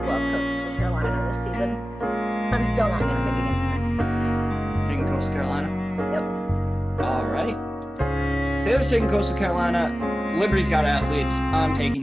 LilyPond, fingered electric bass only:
\new Staff \with { instrumentName = "Fingered electric bass" } { \clef bass \time 4/4 \key des \major \tempo 4 = 60 bes,,8. bes,,4.~ bes,,16 bes,,8 bes,,8 f,,8 | ges,,8. ges,,4.~ ges,,16 ges,,4. | des,8. des,4.~ des,16 des,8 c,8 ges,,8 | }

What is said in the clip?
love Coastal Carolina this season. I'm still not gonna pick against them. taking Coastal Carolina. Yep. All right. Taylor's taking Coastal Carolina. Liberty's got athletes. I'm taking